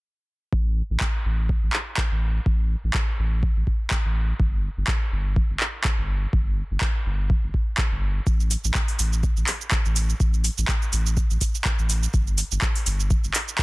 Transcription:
0.53 A1, kick
0.90 A1
1.00 kick, clap
1.25 A1
1.49 kick
1.63 A1
1.73 clap
1.97 kick, clap
2.11 A1
2.46 A1, kick
2.84 A1
2.94 kick, clap
3.19 A1
3.43 kick
3.56 A1
3.67 kick
3.91 kick, clap
4.05 A1
4.40 G1, kick
4.77 G1
4.87 kick, clap
5.12 G1
5.36 kick
5.50 G1
5.60 clap
5.84 kick, clap
5.98 G1
6.33 G1, kick
6.71 G1
6.81 kick, clap
7.06 G1
7.30 kick
7.43 G1
7.54 kick
7.78 kick, clap
7.92 G1
8.27 A1, kick, shaker
8.40 shaker
8.51 open hi-hat, shaker
8.64 A1, shaker
8.74 kick, clap, shaker
8.88 open hi-hat, shaker
8.99 A1, open hi-hat, shaker
9.13 shaker
9.23 kick, shaker
9.37 A1, shaker
9.47 clap, open hi-hat, shaker
9.61 shaker
9.71 kick, clap, shaker
9.85 A1, shaker
9.96 open hi-hat, shaker
10.10 shaker
10.20 A1, kick, shaker
10.34 shaker
10.44 open hi-hat, shaker
10.58 A1, shaker
10.68 kick, clap, shaker
10.82 shaker
10.93 A1, open hi-hat, shaker
11.06 shaker
11.17 kick, shaker
11.30 A1, shaker
11.41 kick, open hi-hat, shaker
11.55 shaker
11.65 kick, clap, shaker
11.79 A1, shaker
11.90 open hi-hat, shaker
12.03 shaker
12.14 G1, kick, shaker
12.27 shaker
12.38 open hi-hat, shaker
12.51 G1, shaker
12.62 kick, clap, shaker
12.76 open hi-hat, shaker
12.86 G1, open hi-hat, shaker
13.00 shaker
13.11 kick, shaker
13.24 G1, shaker
13.34 clap, open hi-hat, shaker
13.48 shaker
13.58 kick, clap, shaker

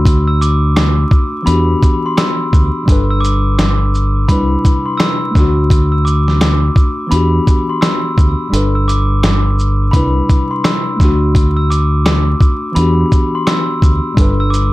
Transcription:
Already playing: D2 A3 D4 F#4
0.05 kick, closed hi-hat
0.27 E6
0.41 D6, closed hi-hat, shaker
0.76 cross-stick, snare, closed hi-hat
1.11 kick, shaker
1.42 E3 B3 B5
1.47 E2 D4 F#4, closed hi-hat
1.51 G4
1.83 kick, closed hi-hat, shaker
2.06 C6
2.17 E6, cross-stick, snare, closed hi-hat
2.53 D2, kick, shaker
2.83 G2 G3
2.87 G1 D4 A4, kick, closed hi-hat
2.92 B4
3.10 E6
3.21 D6
3.25 closed hi-hat, shaker
3.59 cross-stick, snare, closed hi-hat
3.95 shaker
4.28 C2 C3 G3 D4 E4 B5, kick, closed hi-hat
4.32 B4
4.65 kick, closed hi-hat, shaker
4.86 C6
4.97 E6, cross-stick, snare, closed hi-hat
5.31 A3
5.35 D2 D4, kick, snare, shaker
5.40 F#4
5.70 kick, closed hi-hat
5.92 E6
6.05 D6, shaker
6.28 snare
6.41 cross-stick, snare, closed hi-hat
6.76 kick, shaker
7.07 E3 B3 B5
7.12 E2 D4 F#4, closed hi-hat
7.16 G4
7.47 kick, closed hi-hat, shaker
7.69 C6
7.81 E6, cross-stick, snare, closed hi-hat
8.18 D2, kick, shaker
8.48 G2 G3
8.52 G1 D4 A4, closed hi-hat
8.56 B4
8.75 E6
8.88 D6, closed hi-hat, shaker
9.23 cross-stick, snare, closed hi-hat
9.59 shaker
9.91 C2 C3 G3 D4 B5, kick, closed hi-hat
9.95 E4 B4
10.30 kick, closed hi-hat, shaker
10.51 C6
10.64 E6, cross-stick, snare, closed hi-hat
10.96 A3
11.00 D2 D4, kick, snare, shaker
11.04 F#4
11.35 kick, closed hi-hat
11.57 E6
11.70 D6, closed hi-hat, shaker
12.06 cross-stick, snare, closed hi-hat
12.41 kick, shaker
12.72 E3 B3 B5
12.76 E2 D4 F#4, closed hi-hat
12.81 G4
13.12 kick, closed hi-hat, shaker
13.35 C6
13.47 E6, cross-stick, snare, closed hi-hat
13.82 D2, kick, shaker
14.12 G2 G3
14.17 G1 D4 A4, kick, closed hi-hat
14.21 B4
14.40 E6
14.50 D6, closed hi-hat, shaker

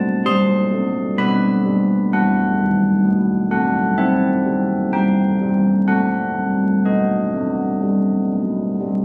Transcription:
Already playing: F#3 C5 A5
0.26 G3 C6
0.73 A3
1.17 B3 B4 B5
1.66 G3
2.12 E3 F#5
2.59 D#3
3.05 F#3
3.51 A3 F#5
3.98 C4 G4 E5
4.45 G3
4.93 E3 G5
5.41 G3
5.88 A3 F#4 F#5
6.37 F#3
6.85 B3 F#4 D#5
7.35 A3
7.82 G3
8.32 F#3
8.80 G3

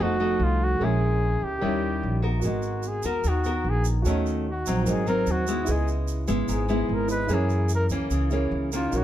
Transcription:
Already playing: F#4
0.00 F1 F3 A3 D#4 F#4 A4 C5 D#5
0.20 A3 D#4 F#4
0.40 C2 F4
0.64 F#4
0.78 A#1 A#2 G#3 C#4 G#4 A#4 C#5
0.82 E4 G#4 E5
1.41 C#2 G4
1.59 D#3 G3 C#4 E4 G4 A#4 C#5
1.63 D#2 E5
2.03 A#1
2.22 B3 F#4 A#4
2.40 F#4 A#4, shaker
2.44 G#1 G#3 F#4 D#5
2.62 shaker
2.83 shaker
2.88 G#4
3.03 D#2 B3 F#4 A#4, shaker
3.24 D#2 D#3, shaker
3.28 F#4
3.44 B3 F#4 A#4, shaker
3.64 A#1
3.70 G#4
3.84 shaker
4.02 D#2 D#3 F#4 A4, shaker
4.06 A3 C#4 F#4 C#5 D#5
4.26 shaker
4.51 F#4
4.66 A#1 F#3 C4 D#4, shaker
4.83 G#1 G#2 F#4 A#4, shaker
4.87 C5 D#5
4.92 G#4
5.07 F#3 C4 D#4 A#4, shaker
5.27 D#2, shaker
5.31 F#4
5.47 G#3 B3 E4, shaker
5.65 C#2 C#3 E4 G#4 B4, shaker
5.70 G#4 D#5
5.88 shaker
6.08 shaker
6.28 G#1 G#3 B3 E4, shaker
6.48 G#1 G#2, shaker
6.53 G#4
6.69 G#3 B3 E4, shaker
6.89 G#1
6.94 A#4
7.08 E4 G#4 B4 D#5, shaker
7.27 F#2 E3 A#3 C#4 E4 G#4, shaker
7.31 G#4 A#4 C#5
7.49 shaker
7.69 shaker
7.75 A#4
7.89 C#2 E3 A#3 C#4, shaker
8.10 C#2 C#3, shaker
8.30 E3 A#3 C#4 E4 G#4 A#4 C#5, shaker
8.51 C#2
8.72 D#3 A#3 C#4 F4, shaker
8.89 B1 B2 D#4 F#4, shaker
8.94 F#4 A#4 C#5

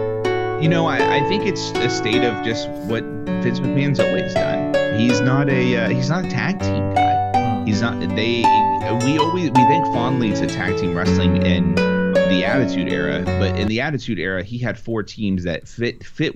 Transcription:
Already playing: A2 A4
0.25 E4 F#4
0.64 C#4
0.99 E3 A4
1.40 E4
1.75 E4 F#4
2.12 D3 D4 F#4
2.51 D4
2.89 A3
3.27 F#3
3.64 D4
3.99 F#4 C#5
4.36 D3 F#4 E5
4.74 D4 C#5
5.09 C#4 B4
5.50 F#3
5.87 D4
6.24 F#4
6.60 G2 G4
6.96 D4 F#5
7.34 B3 G5
7.72 G3
8.09 D4
8.44 G4 A5
8.81 A2 F#4
9.00 A4
9.19 E4 B5
9.55 C#4 A5
9.94 E3
10.31 C#4
10.48 E4
10.68 A4
11.05 F#2 F#3 A3 C#4 A4
11.41 C#4
11.77 A3 B4
12.15 F#3 C#5
12.52 C#4 E5
12.90 A4
13.26 F#2 F#4
13.62 E4

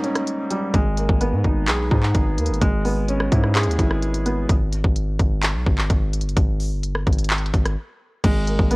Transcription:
Already playing: G#2 G3 A#3 C#4 D#4
0.04 C#4, closed hi-hat
0.16 cross-stick, closed hi-hat
0.27 closed hi-hat
0.51 G3, closed hi-hat
0.74 G#1 G#3, kick, closed hi-hat
0.98 A#3, closed hi-hat
1.09 G#1, kick
1.21 B3, closed hi-hat
1.33 G#2
1.44 G#1 D#4, kick, closed hi-hat
1.68 B1 G#4, clap, closed hi-hat
1.91 G#2 D#4, kick
2.03 clap
2.15 G#1, kick, closed hi-hat
2.38 D#2 A#3, closed hi-hat
2.46 G#1, closed hi-hat
2.54 closed hi-hat
2.62 G#1 G#3, kick, closed hi-hat
2.85 B3, open hi-hat
3.09 C#4, closed hi-hat
3.20 cross-stick
3.32 G#2 E4, kick, closed hi-hat
3.44 cross-stick
3.55 G#4, clap, closed hi-hat
3.63 D#2, closed hi-hat
3.71 closed hi-hat
3.79 G#1 E4, kick, closed hi-hat
3.91 cross-stick
4.02 closed hi-hat
4.14 closed hi-hat
4.26 B3, closed hi-hat
4.49 G#1, kick, closed hi-hat
4.73 closed hi-hat
4.84 G#1, kick
4.96 closed hi-hat
5.19 G#1, kick, closed hi-hat
5.43 clap, closed hi-hat
5.55 B1
5.66 G#1, kick
5.78 clap
5.90 G#1, kick, closed hi-hat
6.13 closed hi-hat
6.21 G1, closed hi-hat
6.29 closed hi-hat
6.37 G#1, kick, closed hi-hat
6.60 open hi-hat
6.72 G1
6.83 closed hi-hat
6.95 cross-stick
7.07 G#1, kick, closed hi-hat
7.13 closed hi-hat
7.19 closed hi-hat
7.25 closed hi-hat
7.30 clap, closed hi-hat
7.38 closed hi-hat
7.46 closed hi-hat
7.54 G#1, kick, closed hi-hat
7.66 cross-stick, closed hi-hat
8.24 G#1 G#3, kick, closed hi-hat, crash
8.48 A#3, closed hi-hat
8.59 G#1, kick
8.71 B3, closed hi-hat

